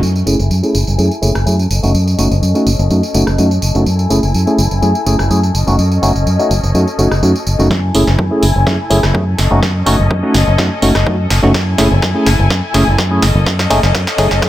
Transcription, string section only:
0.03 1.69 E4 medium
0.03 7.67 A4 medium
0.03 1.69 G#5 medium
1.71 3.85 C#4 medium
1.71 3.85 D#5 medium
3.87 5.53 E4 medium
3.87 5.53 G#5 medium
5.55 7.69 C#4 medium
5.55 7.69 D#5 medium
7.70 9.37 E4 medium
7.70 13.19 A4 medium
7.70 9.37 G#5 medium
9.39 11.52 C#4 medium
9.39 11.52 D#5 medium
11.54 13.21 E4 medium
11.54 13.21 G#5 medium
13.22 14.48 C#4 medium
13.22 14.48 A4 medium
13.22 14.48 D#5 medium

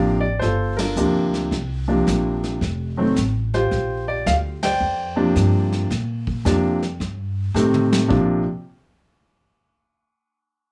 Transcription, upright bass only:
0.00 0.40 A1 medium
0.42 0.95 G1 medium
0.96 1.50 D2 medium
1.51 2.05 C2 medium
2.07 2.60 A#1 medium
2.61 3.15 F1 medium
3.16 3.69 A1 medium
3.71 4.24 A#1 medium
4.26 4.79 D2 medium
4.80 5.34 F2 medium
5.36 5.89 G2 medium
5.90 6.44 A#2 medium
6.45 6.99 F2 medium
7.00 7.53 G2 medium
7.54 8.08 A2 medium
8.10 8.44 A#1 medium

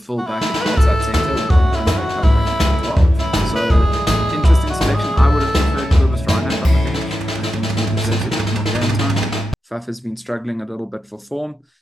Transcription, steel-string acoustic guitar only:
0.76 0.99 A2 medium
0.76 0.99 E3 medium
0.76 0.99 A3 medium
0.76 0.98 C#4 medium
0.76 0.97 E4 medium
0.98 1.12 A3 soft
0.98 1.13 C#4 soft
0.98 1.13 E4 soft
1.12 1.35 A2 medium
1.12 1.35 E3 medium
1.12 1.35 A3 medium
1.12 1.34 C#4 medium
1.12 1.33 E4 medium
1.34 1.49 A3 soft
1.34 1.50 C#4 medium
1.34 1.50 E4 medium
1.49 1.71 E3 medium
1.49 1.72 A3 medium
1.49 1.70 C#4 medium
1.49 1.69 E4 medium
1.70 1.86 A3 soft
1.70 1.86 C#4 medium
1.70 1.86 E4 medium
1.85 2.08 A2 medium
1.85 2.08 E3 medium
1.85 2.09 A3 medium
1.85 2.08 C#4 medium
1.85 2.06 E4 medium
2.07 2.22 A3 soft
2.07 2.22 C#4 soft
2.07 2.23 E4 medium
2.22 2.45 A2 medium
2.22 2.45 E3 medium
2.22 2.45 A3 medium
2.22 2.45 C#4 medium
2.22 2.44 E4 medium
2.45 2.60 A3 soft
2.45 2.60 C#4 soft
2.45 2.60 E4 medium
2.60 2.82 A2 medium
2.60 2.82 E3 medium
2.60 2.82 A3 medium
2.60 2.81 C#4 medium
2.60 2.80 E4 medium
2.81 2.95 A3 medium
2.81 2.96 C#4 medium
2.81 2.96 E4 medium
2.95 3.18 E3 medium
2.95 3.18 A3 medium
2.95 3.17 C#4 medium
2.95 3.16 E4 medium
3.17 3.32 A3 soft
3.17 3.33 C#4 soft
3.17 3.33 E4 medium
3.33 3.55 A2 medium
3.33 3.55 E3 medium
3.33 3.55 A3 medium
3.33 3.55 C#4 medium
3.33 3.53 E4 medium
3.55 3.70 A3 soft
3.55 3.70 C#4 medium
3.55 3.70 E4 medium
3.69 3.91 E2 medium
3.69 3.92 B2 medium
3.69 3.92 E3 medium
3.69 3.92 G#3 medium
3.69 3.91 D4 medium
3.69 3.90 E4 medium
3.91 4.06 E3 soft
3.91 4.06 G#3 soft
3.91 4.07 D4 medium
3.91 4.06 E4 medium
4.06 4.28 E2 medium
4.06 4.29 B2 medium
4.06 4.29 E3 medium
4.06 4.29 G#3 medium
4.06 4.28 D4 medium
4.06 4.26 E4 medium
4.28 4.41 E3 soft
4.28 4.42 G#3 medium
4.28 4.43 D4 medium
4.28 4.43 E4 medium
4.43 4.65 E3 medium
4.43 4.65 G#3 medium
4.43 4.64 D4 medium
4.43 4.64 E4 medium
4.65 4.79 E3 soft
4.65 4.80 G#3 medium
4.65 4.80 D4 medium
4.65 4.80 E4 medium
4.80 5.02 E2 medium
4.80 5.02 B2 medium
4.80 5.02 E3 medium
4.80 5.03 G#3 medium
4.80 5.02 D4 medium
4.80 5.01 E4 medium
5.02 5.16 E3 soft
5.02 5.17 G#3 soft
5.02 5.18 D4 soft
5.02 5.17 E4 medium
5.17 5.39 A2 medium
5.17 5.39 E3 medium
5.17 5.39 A3 medium
5.17 5.39 C#4 medium
5.17 5.37 E4 medium
5.39 5.54 A3 soft
5.39 5.54 C#4 soft
5.39 5.54 E4 medium
5.54 5.76 A2 medium
5.54 5.76 E3 medium
5.54 5.76 A3 medium
5.54 5.76 C#4 medium
5.54 5.75 E4 medium
5.76 5.90 A3 medium
5.76 5.91 C#4 medium
5.76 5.91 E4 medium
5.90 6.13 E3 medium
5.90 6.13 A3 medium
5.90 6.13 C#4 medium
5.90 6.12 E4 medium
6.13 6.28 A3 medium
6.13 6.29 C#4 medium
6.13 6.28 E4 medium
6.28 6.50 A2 medium
6.28 6.50 E3 medium
6.28 6.51 A3 loud
6.28 6.50 C#4 medium
6.28 6.48 E4 loud
6.50 6.65 A3 medium
6.50 6.65 C#4 medium
6.50 6.65 E4 medium
6.63 9.54 A2 medium
6.63 9.54 E3 medium
6.63 9.54 A3 medium
6.68 9.54 C#4 medium
6.68 9.54 E4 loud

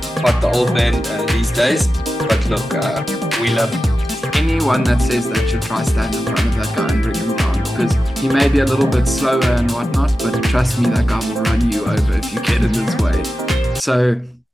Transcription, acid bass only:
0.03 0.07 C4 loud
0.17 0.23 D#3 medium
0.42 0.55 A#2 medium
0.53 0.69 C3 loud
0.68 0.77 C4 loud
0.79 0.90 C4 medium
0.93 0.99 C2 loud
1.04 1.12 C4 medium
1.30 1.37 C3 medium
1.44 1.57 A#2 medium
1.55 1.60 D3 medium
1.95 2.01 C2 loud
2.20 2.26 D3 medium
2.46 2.58 A#2 medium
2.57 2.68 C3 medium
2.82 2.90 C3 medium
2.96 3.03 D3 medium
3.08 3.15 G3 medium
3.47 3.60 A#2 medium
3.58 3.70 C3 medium
3.73 3.76 C4 medium
3.84 3.96 A2 medium
3.98 4.04 A1 loud
4.09 4.14 A3 loud
4.24 4.30 C3 medium
4.49 4.62 G2 medium
4.60 4.76 A2 loud
4.74 4.84 A3 loud
4.86 4.97 A3 medium
5.00 5.06 A1 loud
5.11 5.19 A3 medium
5.36 5.44 A2 medium
5.50 5.63 G2 medium
5.62 5.67 A#2 medium
6.01 6.08 A1 loud
6.27 6.33 A#2 medium
6.52 6.65 G2 medium
6.63 6.75 A2 medium
6.89 6.97 A2 medium
7.03 7.09 A#2 medium
7.14 7.22 E3 medium
7.54 7.67 G2 medium
7.65 7.77 A2 medium
7.79 7.83 A3 medium
7.91 8.02 A2 medium
8.05 8.11 A1 loud
8.16 8.21 A3 loud
8.30 8.36 C3 medium
8.56 8.68 G2 medium
8.67 8.83 A2 loud
8.81 8.90 A3 loud
8.92 9.04 A3 medium
9.06 9.13 A1 loud
9.18 9.26 A3 medium
9.43 9.51 A2 medium
9.57 9.70 G2 medium
9.69 9.73 A#2 medium
10.08 10.14 A1 loud
10.34 10.40 A#2 medium
10.59 10.72 G2 medium
10.70 10.82 A2 medium
10.96 11.03 A2 medium
11.10 11.16 A#2 medium
11.21 11.33 A3 medium
11.46 11.54 A2 loud
11.61 11.64 A1 loud
11.72 11.80 A3 medium
11.86 11.95 A2 medium
11.97 12.09 C3 medium
12.11 12.18 C2 loud
12.23 12.28 C4 loud
12.48 12.56 D#3 medium
12.62 12.75 A#2 medium
12.74 12.89 C3 loud
12.88 12.97 C4 loud
12.99 13.11 C4 medium
13.13 13.20 C2 loud
13.25 13.32 C4 medium
13.50 13.58 C3 medium
13.64 13.77 A#2 medium
13.75 13.80 D3 medium

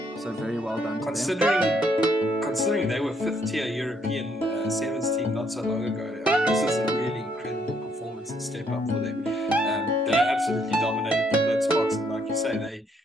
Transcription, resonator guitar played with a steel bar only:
0.00 0.96 F#4 loud
1.41 1.61 D5 medium
1.41 1.60 F#5 medium
1.61 1.80 C#5 medium
1.61 1.81 E5 medium
1.82 2.00 A4 medium
1.82 2.01 C#5 medium
2.03 3.80 A4 loud
6.26 6.46 A4 medium
6.26 6.46 F#5 medium
6.47 6.65 C5 medium
6.47 6.66 E5 loud
6.67 6.86 A4 medium
6.67 6.87 C#5 medium
6.88 8.65 A4 loud
9.51 10.09 A5 loud
10.13 10.70 F#5 loud
10.73 11.08 A5 loud
11.11 11.32 E5 loud
11.34 11.68 C#5 loud
11.71 11.92 A4 loud

